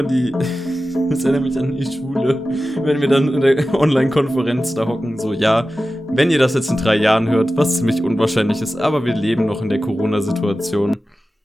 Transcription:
0.00 0.19 F3 medium
0.05 0.35 A3 medium
0.34 0.84 F3 medium
0.34 0.65 A4 medium
0.66 0.94 C4 medium
0.95 1.20 C4 medium
0.95 1.26 A4 medium
1.25 1.84 A3 medium
1.25 1.56 C4 medium
1.56 1.86 A4 medium
1.85 2.15 A3 medium
2.15 2.66 A3 medium
2.15 2.46 A4 medium
2.45 2.76 C4 medium
2.76 3.01 E3 medium
2.76 3.07 A4 medium
3.07 3.66 A3 medium
3.07 3.37 C4 medium
3.37 3.67 A4 medium
3.68 3.96 A3 medium
3.97 4.47 A3 medium
3.97 4.28 A4 medium
4.28 4.58 C4 medium
4.57 4.82 E3 medium
4.57 4.88 A4 medium
4.87 5.36 A3 medium
5.19 5.48 A4 medium
5.47 5.72 E3 medium
5.47 5.76 A3 medium
5.77 6.02 A3 medium
5.77 6.08 A4 medium
6.08 6.38 C4 medium
6.39 6.69 A4 medium
6.68 7.18 F3 medium
6.68 6.99 A3 medium
6.99 7.29 A4 medium
7.28 7.59 A3 medium
7.28 7.53 C4 medium
7.58 7.83 F3 medium
7.58 7.89 A4 medium
7.89 8.19 C4 medium
8.19 8.49 A4 medium
8.49 8.98 A3 medium
8.79 9.09 A4 medium
9.08 9.33 E3 medium
9.08 9.36 A3 medium
9.38 9.63 A3 medium
9.38 9.69 A4 medium
9.70 9.99 C4 medium
9.99 10.29 A4 medium
10.28 10.78 F3 medium
10.28 10.59 A3 medium
10.59 10.89 A4 medium
10.88 10.93 A3 medium
10.88 10.93 C4 medium

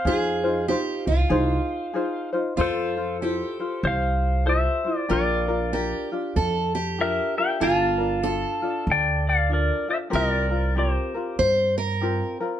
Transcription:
0.00 2.30 C5 medium
0.00 2.30 F5 medium
0.05 0.71 F2 medium
0.05 0.44 D#4 medium
0.05 0.43 F4 medium
0.05 0.44 G#4 medium
0.05 0.68 G#4 medium
0.05 0.42 C5 medium
0.44 0.67 D#4 soft
0.44 0.68 F4 soft
0.44 0.68 C5 medium
0.68 1.29 D#4 medium
0.68 1.30 F4 medium
0.68 1.07 G4 medium
0.68 1.31 C5 medium
1.07 1.23 C2 medium
1.07 2.29 F4 medium
1.29 1.56 C2 loud
1.29 1.93 D#4 medium
1.29 1.95 F4 medium
1.29 1.92 G#4 medium
1.29 1.95 C5 medium
1.93 2.33 D#4 medium
1.93 2.33 F4 medium
1.93 2.33 G#4 medium
1.93 2.31 C5 medium
2.33 2.57 D#4 soft
2.33 2.56 F4 medium
2.33 2.56 C5 medium
2.56 3.40 F2 medium
2.56 3.16 F4 medium
2.56 2.96 F4 medium
2.56 2.96 A4 medium
2.56 2.96 C5 medium
2.61 3.81 A4 medium
2.61 3.84 C5 medium
2.97 3.21 F4 soft
2.97 3.21 C5 medium
3.21 3.60 E4 medium
3.21 3.59 F4 medium
3.21 5.16 G4 medium
3.21 3.60 A4 medium
3.21 3.58 C5 medium
3.60 4.47 F4 medium
3.60 4.47 C5 medium
3.83 4.65 C2 medium
3.83 4.43 C5 medium
3.83 4.49 F5 loud
4.45 4.85 E4 medium
4.45 4.84 F4 medium
4.45 4.85 A4 medium
4.45 5.06 C5 medium
4.45 4.83 C5 medium
4.45 4.97 E5 loud
4.84 5.09 E4 soft
4.84 5.08 F4 soft
4.84 5.08 C5 medium
4.97 5.13 D5 loud
5.09 5.92 A#1 medium
5.09 5.48 D4 medium
5.09 5.48 F4 medium
5.09 5.74 F4 medium
5.09 5.48 G4 medium
5.09 5.47 A#4 medium
5.09 6.08 A#4 medium
5.13 6.09 D5 medium
5.48 5.72 D4 soft
5.48 5.73 F4 soft
5.48 5.72 A#4 medium
5.73 6.12 D4 medium
5.73 6.11 F4 medium
5.73 6.11 G4 medium
5.73 6.36 G4 medium
5.73 6.12 A#4 medium
6.12 6.99 D4 medium
6.12 6.99 F4 medium
6.36 7.18 F2 medium
6.36 6.74 A4 medium
6.75 7.64 G4 medium
6.98 7.38 D4 medium
6.98 7.37 F4 medium
6.98 7.37 G4 medium
6.98 7.36 A#4 medium
6.98 7.37 A#4 medium
6.98 7.37 E5 medium
7.37 7.59 D4 soft
7.37 7.60 F4 soft
7.37 7.60 A#4 soft
7.37 7.60 E5 medium
7.37 7.63 G5 loud
7.60 8.43 G1 medium
7.60 7.99 D4 medium
7.60 8.26 F4 medium
7.60 7.98 F4 medium
7.60 7.98 A4 medium
7.60 7.97 A#4 medium
7.60 8.84 A5 loud
7.64 8.85 F5 medium
7.98 8.22 D4 soft
7.98 8.22 F4 soft
7.98 8.22 A#4 medium
8.22 8.62 D4 medium
8.22 8.61 F4 medium
8.22 8.62 A4 medium
8.22 10.13 A4 medium
8.62 9.48 D4 soft
8.62 9.50 F4 medium
8.87 9.69 D2 medium
8.91 9.26 D5 medium
8.91 9.29 G5 medium
9.29 9.50 D5 medium
9.29 9.53 F5 medium
9.49 9.88 D4 medium
9.49 9.87 F4 medium
9.49 9.88 A#4 medium
9.54 9.90 D5 medium
9.88 10.10 D4 soft
9.88 10.09 F4 medium
9.88 9.97 C5 medium
9.88 9.97 E5 medium
10.10 10.95 C2 medium
10.10 10.50 C4 medium
10.10 10.49 F4 medium
10.10 10.51 G4 medium
10.10 10.48 A#4 medium
10.10 11.35 A#4 medium
10.15 10.73 A#4 medium
10.15 10.79 D5 medium
10.49 10.75 C4 soft
10.49 10.76 F4 soft
10.49 10.75 A#4 medium
10.75 11.15 C4 medium
10.75 11.15 F4 medium
10.75 11.15 G4 medium
10.75 11.36 G4 medium
10.75 11.13 A#4 medium
10.75 11.37 C5 medium
11.14 12.01 C4 soft
11.14 12.02 F4 medium
11.14 12.02 A#4 soft
11.39 12.21 G2 medium
11.39 11.75 C5 medium
11.78 12.37 A#4 medium
12.01 12.41 C4 medium
12.01 12.40 F4 medium
12.01 12.41 G4 medium
12.01 12.39 A#4 medium
12.40 12.59 C4 soft
12.40 12.59 F4 soft
12.40 12.59 A#4 medium

